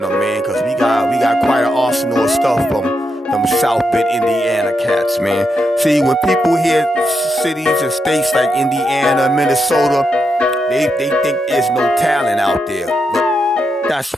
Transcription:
Already playing: ukulele D#4 F#4 B4, ocarina C#5
0.10 ukulele D#4 F#4 G#4 B4
0.54 ukulele D#4 F#4 B4, ocarina D#5
0.80 ukulele C#4 F4 G#4 C#5, ocarina F5
1.21 ukulele C#4 F4 C#5
1.47 ukulele C#4 F4 G#4 C#5, ocarina D#5
1.89 ukulele C#4 F4 C#5, ocarina C#5
2.15 ukulele C#4 F4 G#4 C#5, ocarina F5
2.57 ukulele C#4 F4 C#5, ocarina C#5
2.84 ukulele C#4 F4 G#4 C#5
3.25 ukulele C#4 C#5, ocarina G#5
3.33 ocarina F#5
3.51 ukulele F4 A#4 D5 F5, ocarina F5
3.94 ukulele F4 A#4 F5
4.21 ukulele F4 A#4 F5, ocarina D#5
4.61 ukulele F4 A#4 F5, ocarina D5
4.88 ukulele F4 A#4 D5 F5
5.31 ukulele F4 A#4 F5, ocarina D5
5.56 ukulele F4 A#4 D5 F5
6.00 ukulele A#4, ocarina F#5
6.27 ukulele F#4 A#4 D#5, ocarina F5
6.69 ukulele F#4 A#4
6.96 ukulele F#4 A#4 D#5 F#5, ocarina E5
7.15 ocarina D#5
7.38 ukulele F#4 A#4 F#5
7.65 ukulele F#4 A#4 D#5 F#5, ocarina C#5
8.05 ukulele F#4 A#4 F#5
8.10 ocarina D#5
8.32 ukulele F#4 A#4 D#5 F#5, ocarina F#5
8.76 ukulele F#4 A#4 F#5, ocarina G#5
9.02 ukulele F#4 B4 C#5 D#5, ocarina F#5
9.44 ukulele F#4 B4 D#5
9.71 ukulele F#4 B4 C#5 D#5, ocarina F5
10.12 ukulele F#4 B4 D#5
10.40 ukulele F#4 B4 C#5 D#5, ocarina D#5
10.82 ukulele F#4 B4 D#5, ocarina D5
10.89 ocarina C#5
11.10 ukulele F#4 B4 C#5 D#5
11.50 ukulele F#4 B4 D#5, ocarina F#5
11.78 ukulele F4 G#4 C#5 D#5, ocarina F5
12.19 ukulele F4 G#4 D#5, ocarina F5
12.46 ukulele F4 G#4 C#5 D#5
12.88 ukulele F4 G#4 D#5, ocarina A#5
13.14 ukulele F4 G#4 C#5 D#5, ocarina G#5
13.56 ukulele F4 G#4 D#5, ocarina C#5
13.83 ukulele F4 G#4 C#5 D#5

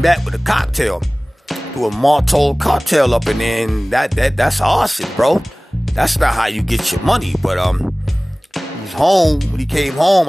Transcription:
0.00 fingered electric bass C2
0.16 fingered electric bass B1, open hi-hat
0.59 fingered electric bass C2, kick, closed hi-hat
1.02 kick, closed hi-hat
1.48 snare, clap, closed hi-hat
1.92 muted fingered electric bass stroke, closed hi-hat
2.19 fingered electric bass A#1, kick
2.35 fingered electric bass D2, closed hi-hat
2.66 snare
2.80 closed hi-hat
3.06 fingered electric bass A1, kick
3.22 closed hi-hat
3.27 snare, clap
3.68 kick, open hi-hat
4.12 fingered electric bass G1, kick, closed hi-hat
4.56 closed hi-hat
5.01 snare, clap, closed hi-hat
5.45 muted fingered electric bass stroke, closed hi-hat
5.73 fingered electric bass A#1
5.88 fingered electric bass A1, kick, closed hi-hat
6.16 kick, snare
6.33 closed hi-hat
6.59 fingered electric bass A#1, kick
6.75 closed hi-hat
6.79 snare, clap
7.05 fingered electric bass G1
7.21 fingered electric bass F#1, open hi-hat
7.64 fingered electric bass G1, kick, closed hi-hat
8.08 kick, closed hi-hat
8.54 snare, clap, closed hi-hat
8.98 muted fingered electric bass stroke, closed hi-hat
9.25 fingered electric bass F1, kick
9.41 fingered electric bass A1, closed hi-hat
9.72 snare
9.86 snare, closed hi-hat

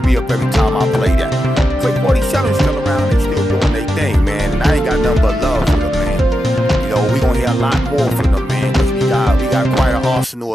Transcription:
0.04 analog synth bass C2, analog synth pad D3 G3 C4 G4, synth arpeggio sound C4, kick, closed hi-hat
0.16 synth arpeggio sound G4, closed hi-hat
0.29 analog synth bass C3, synth arpeggio sound C4, open hi-hat
0.42 analog synth bass C3, synth arpeggio sound C5, closed hi-hat
0.55 analog synth bass C2, synth arpeggio sound C4, soft synth lead A4, kick, snare, clap, closed hi-hat
0.68 synth arpeggio sound D5, closed hi-hat
0.80 analog synth bass C3, synth arpeggio sound C4, open hi-hat
0.93 analog synth bass C3, synth arpeggio sound G5, open hi-hat
1.06 analog synth bass C2, synth arpeggio sound C4, soft synth lead E5, kick, closed hi-hat
1.19 synth arpeggio sound G4, closed hi-hat
1.32 analog synth bass C3, synth arpeggio sound C4, open hi-hat
1.44 analog synth bass C3, synth arpeggio sound C5, closed hi-hat
1.57 analog synth bass C2, synth arpeggio sound C4, soft synth lead D5, kick, snare, clap, closed hi-hat
1.70 synth arpeggio sound D5, closed hi-hat
1.83 analog synth bass C3, synth arpeggio sound C4, open hi-hat
1.96 analog synth bass C3, synth arpeggio sound G5, closed hi-hat
2.09 analog synth bass G1, analog synth pad A#3, synth arpeggio sound D4, soft synth lead C5, kick, closed hi-hat
2.22 synth arpeggio sound A#4, snare, closed hi-hat
2.34 analog synth bass G2, synth arpeggio sound D4, open hi-hat
2.47 analog synth bass G2, synth arpeggio sound D5, closed hi-hat
2.60 analog synth bass G1, synth arpeggio sound D4, kick, snare, clap, closed hi-hat
2.73 synth arpeggio sound G5, closed hi-hat
2.86 analog synth bass G2, synth arpeggio sound D4, open hi-hat
2.98 analog synth bass G2, synth arpeggio sound A#5, open hi-hat
3.11 analog synth bass G1, synth arpeggio sound D4, soft synth lead A#4, kick, closed hi-hat
3.24 synth arpeggio sound A#4, closed hi-hat
3.37 analog synth bass G2, synth arpeggio sound D4, open hi-hat
3.50 analog synth bass G2, synth arpeggio sound D5, closed hi-hat
3.63 analog synth bass G1, synth arpeggio sound D4, kick, snare, clap, closed hi-hat
3.75 synth arpeggio sound G5, closed hi-hat
3.88 analog synth bass G2, synth arpeggio sound D4, open hi-hat
4.01 analog synth bass G2, synth arpeggio sound A#5, closed hi-hat
4.14 analog synth bass D2, analog synth pad F3 A3 F4, synth arpeggio sound D4, kick, closed hi-hat
4.27 synth arpeggio sound A4, closed hi-hat
4.39 analog synth bass D1, synth arpeggio sound D4, open hi-hat
4.52 analog synth bass D1, synth arpeggio sound D5, closed hi-hat
4.65 analog synth bass D2, synth arpeggio sound D4, soft synth lead A4, kick, snare, clap, closed hi-hat
4.78 synth arpeggio sound F5, closed hi-hat
4.91 analog synth bass D1, synth arpeggio sound D4, open hi-hat
5.03 analog synth bass D1, synth arpeggio sound A5, open hi-hat
5.16 analog synth bass D2, synth arpeggio sound D4, soft synth lead E5, kick, closed hi-hat
5.29 synth arpeggio sound A4, closed hi-hat
5.42 analog synth bass D1, synth arpeggio sound D4, open hi-hat
5.55 analog synth bass D1, synth arpeggio sound D5, closed hi-hat
5.68 analog synth bass D2, synth arpeggio sound D4, soft synth lead D5, kick, snare, clap, closed hi-hat
5.81 synth arpeggio sound F5, closed hi-hat
5.93 analog synth bass D1, synth arpeggio sound D4, open hi-hat
6.06 analog synth bass D1, synth arpeggio sound A5, closed hi-hat
6.19 analog synth bass A#1, analog synth pad C3 A#3, synth arpeggio sound C4, soft synth lead C5, kick, closed hi-hat
6.32 synth arpeggio sound A#4, closed hi-hat
6.45 analog synth bass A#2, synth arpeggio sound C4, open hi-hat
6.57 analog synth bass A#2, synth arpeggio sound C5, closed hi-hat
6.70 analog synth bass A#1, synth arpeggio sound C4, kick, snare, clap, closed hi-hat
6.83 synth arpeggio sound F5, closed hi-hat
6.96 analog synth bass A#2, synth arpeggio sound C4, open hi-hat
7.09 analog synth bass A#2, synth arpeggio sound A#5, open hi-hat
7.21 analog synth bass A#1, synth arpeggio sound C4, soft synth lead A#4, kick, closed hi-hat
7.34 synth arpeggio sound A#4, closed hi-hat
7.47 analog synth bass A#2, synth arpeggio sound C4, open hi-hat
7.60 analog synth bass A#2, synth arpeggio sound C5, closed hi-hat
7.73 analog synth bass A#1, synth arpeggio sound C4, kick, snare, clap, closed hi-hat
7.86 synth arpeggio sound F5, closed hi-hat
7.98 analog synth bass A#2, synth arpeggio sound C4, open hi-hat
8.11 analog synth bass A#2, synth arpeggio sound A#5, closed hi-hat
8.24 analog synth bass C2, analog synth pad D3 G3 C4 G4, synth arpeggio sound C4, kick, closed hi-hat
8.37 synth arpeggio sound G4, closed hi-hat
8.49 analog synth bass C3, synth arpeggio sound C4, open hi-hat
8.62 analog synth bass C3, synth arpeggio sound C5, closed hi-hat
8.75 analog synth bass C2, synth arpeggio sound C4, soft synth lead G4, kick, snare, clap, closed hi-hat
8.88 synth arpeggio sound D5, closed hi-hat
9.01 analog synth bass C3, synth arpeggio sound C4, open hi-hat
9.14 analog synth bass C3, synth arpeggio sound G5, open hi-hat
9.27 analog synth bass C2, synth arpeggio sound C4, soft synth lead D5, kick, closed hi-hat
9.39 synth arpeggio sound G4, closed hi-hat
9.52 analog synth bass C3, synth arpeggio sound C4, open hi-hat
9.65 analog synth bass C3, synth arpeggio sound C5, soft synth lead C5, closed hi-hat
9.78 analog synth bass C2, synth arpeggio sound C4, kick, snare, clap, closed hi-hat
9.91 synth arpeggio sound D5, closed hi-hat
10.03 analog synth bass C3, synth arpeggio sound C4, soft synth lead C5, open hi-hat
10.16 analog synth bass C3, synth arpeggio sound G5, closed hi-hat

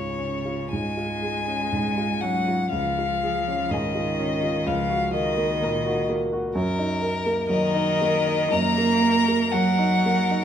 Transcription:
Already playing: grand piano C#2 G#2 C#4 F4 G#4, cello C#3, violin G#4 C#5
0.18 grand piano C#4
0.46 grand piano F4
0.72 grand piano G#2, cello G#3, violin G#5
0.97 grand piano F4
1.22 grand piano G#4
1.47 grand piano C#4
1.73 grand piano G#2, violin G#4
1.98 grand piano F4
2.21 cello F#3, grand piano C#4, violin F#5
2.48 grand piano F4
2.72 grand piano C#2, cello F3, violin F5
2.99 grand piano F4
3.23 grand piano G#4
3.48 grand piano C#4
3.71 grand piano G#2, cello D#3, violin G#4 D#5
3.95 grand piano F4
4.19 grand piano C#4
4.43 grand piano F4
4.66 grand piano C#2, cello F3, violin F5
4.90 grand piano F#4
5.14 cello D#3, grand piano A#4, violin D#5
5.37 grand piano A#3
5.62 grand piano A#2, violin A#4
5.86 grand piano F#4
6.09 grand piano A#3
6.33 grand piano F#4
6.55 grand piano F#2, violin A#4
6.79 grand piano D#4
7.02 grand piano A#4
7.26 grand piano A#3
7.48 cello D#3, grand piano F#3, violin A#4 D#5
7.74 grand piano D#4
8.01 grand piano A#3
8.27 grand piano D#4
8.51 grand piano F#2, cello A#3, violin A#4 A#5
8.78 grand piano A#3
9.03 grand piano A#4
9.28 grand piano A#3
9.52 cello F#3, grand piano F#3, violin A#4 F#5
9.79 grand piano D#4
10.06 grand piano A#3
10.31 grand piano D#4

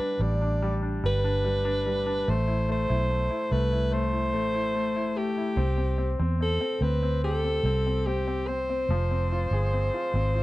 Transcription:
Already playing: grand piano G3, alto saxophone B4
0.00 grand piano D4
0.19 fingered electric bass A1, grand piano G3, alto saxophone D5
0.41 grand piano D4
0.62 grand piano G3
0.82 grand piano D4
1.03 fingered electric bass G1, grand piano G3, alto saxophone B4
1.24 grand piano D4
1.44 grand piano G3
1.65 grand piano D4
1.86 grand piano G3
2.06 grand piano D4
2.28 fingered electric bass A1, grand piano A3, alto saxophone C5
2.47 grand piano E4
2.69 grand piano A3, alto saxophone C5
2.89 fingered electric bass B1, grand piano E4
3.10 grand piano A3
3.30 grand piano E4
3.52 fingered electric bass C2, grand piano A3, alto saxophone B4
3.72 grand piano E4
3.92 grand piano A3, alto saxophone C5
4.12 grand piano E4
4.34 fingered electric bass A1, grand piano A3
4.55 grand piano E4
4.75 grand piano A3
4.96 grand piano E4
5.17 grand piano A3, alto saxophone G4
5.37 grand piano E4
5.57 fingered electric bass C2, grand piano C4
5.78 grand piano C4
5.98 grand piano C4
6.19 fingered electric bass E2, grand piano C4
6.41 grand piano C4, alto saxophone A4
6.61 grand piano C4
6.81 fingered electric bass D2, grand piano C4, alto saxophone B4
7.03 grand piano C4
7.24 grand piano G4, alto saxophone A4
7.45 grand piano C4
7.63 fingered electric bass C2, grand piano C4
7.87 grand piano C4
8.06 grand piano C4, alto saxophone G4
8.28 grand piano C4
8.47 grand piano C4, alto saxophone C5
8.70 grand piano C4
8.89 fingered electric bass F1, grand piano F3
9.11 grand piano C4
9.32 grand piano F4
9.51 fingered electric bass G1, grand piano G#4
9.73 grand piano C4
9.94 grand piano F4
10.14 fingered electric bass G#1, grand piano C4
10.35 grand piano F4

